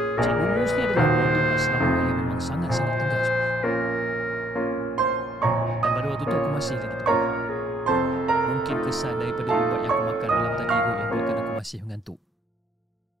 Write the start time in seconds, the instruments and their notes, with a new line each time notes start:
Already playing: grand piano A#0 A#1 A#3 C#4 F4, clarinet G#4
0.17 grand piano A#0 A#1 A#3 D4 G#4, clarinet A#4
0.56 clarinet B4
0.96 grand piano D#1 D#2 A#3 D#4 F#4, clarinet C5
1.80 grand piano F1 F2 A3 D#4 F4
2.69 grand piano A#0 A#1, clarinet C5
3.63 grand piano A#3 C#4 F4, clarinet A#4
4.55 grand piano A#3 C#4 F4
4.98 grand piano C5 C6
5.42 grand piano A#0 A#1 C#5 A#5 C#6
5.83 grand piano D#5 D#6
6.26 grand piano A#3 C#4 F4, clarinet C#5
6.68 clarinet C5
7.06 grand piano A#3 C#4 F4 C#5 A#5 C#6, clarinet A#4
7.49 clarinet G#4
7.86 grand piano F1 F2 C5 A5 C6, clarinet A4
8.28 grand piano A#4 A#5
8.70 grand piano A3 D#4 F4
9.49 grand piano A3 D#4 F4 A4 F5 A5
9.89 grand piano C#5 C#6
10.29 grand piano A#0 A#1 D#5 D#6, clarinet A#4
10.69 grand piano F5 C#6 F6
11.11 grand piano A#3 C#4 F4, clarinet C#5